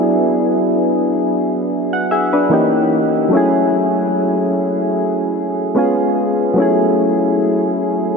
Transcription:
Already playing: F#3 B3 D4 E4 G#4
1.93 F#5
2.11 G#4 E5
2.33 D4 B4
2.50 E3 A#3 C#4 D#4 G4
3.29 F#3 A3
3.33 C#4 E4 G#4
5.75 G#3 B3 C#4 F4 G#4
6.54 F#3 A3
6.58 C#4 E4 G#4

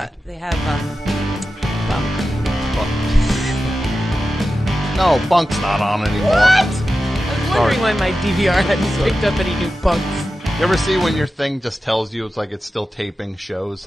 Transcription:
0.50 D1 D2 A2 D3 D4 A4 F#5, kick, open hi-hat
0.80 muted distorted electric guitar stroke, open hi-hat
1.06 G1 G2 D3 G3, snare, open hi-hat
1.36 muted distorted electric guitar stroke, open hi-hat
1.63 A1 A2 E3 A3, kick, open hi-hat
1.91 G1 G2 D3 G3, kick, open hi-hat
2.19 D1 D2 A2, snare, open hi-hat
2.46 C2 C3 G3 C4, kick, open hi-hat
2.61 snare
2.73 D1 D2 A2 D3 D4 F#4 A4, kick, open hi-hat
3.03 open hi-hat
3.29 C2 C3 G3 C4 G4 G5, snare, open hi-hat
3.57 open hi-hat
3.82 A1 A2 E3 D4 A4 F#5, kick, open hi-hat
3.86 A2 A3
4.12 D1 D2 A2 D3, kick, open hi-hat
4.40 D1 D2 A2, snare, open hi-hat
4.67 G1 G2 D3 G3, kick, snare, open hi-hat
4.83 snare
4.95 D1 D2 A2 D3, kick, open hi-hat
5.23 muted picked electric bass stroke, muted distorted electric guitar stroke, open hi-hat
5.51 G1 G2 D3 G3, snare, open hi-hat
5.79 muted distorted electric guitar stroke, open hi-hat
6.04 A1 A2 E3 A3 A4 D5 F#5, kick, open hi-hat
6.33 G1 G2 D3 G3, kick, open hi-hat
6.61 D1 D2 A2, snare, open hi-hat
6.88 C2 C3 G3 C4, kick, open hi-hat
7.03 snare
7.16 D1 D2 A2 D3, kick, open hi-hat
7.43 open hi-hat
7.71 C2 C3 G3 C4, snare, open hi-hat
7.96 F1 F2 C3 F3 C4 F4 F5, kick, open hi-hat
8.27 open hi-hat
8.52 D2 D3 A3 D4 A4 F#5, kick, open hi-hat
8.81 C2 C3 G3 C4, snare, open hi-hat
9.08 D1 D2 A2 D3, kick, open hi-hat
9.25 snare
9.37 D1 D2 A2 D3, kick, open hi-hat
9.64 muted distorted electric guitar stroke, muted picked electric bass stroke, open hi-hat
9.92 G1 G2 D3 G3, snare, open hi-hat
10.19 muted picked electric bass stroke, muted distorted electric guitar stroke, open hi-hat
10.46 A1 A2 E3 A3, kick, open hi-hat
10.73 G1 G2 D3 G3 A4 D5 F#5, kick, open hi-hat
11.01 D1 D2 A2, snare, open hi-hat

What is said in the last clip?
right? They have um bunk. Bu- no, Bunk's not on anymore. What? I was I'm wondering sorry. why my DVR hadn't picked up any new bunks. You ever see when your thing just tells you it's like it's still taping shows?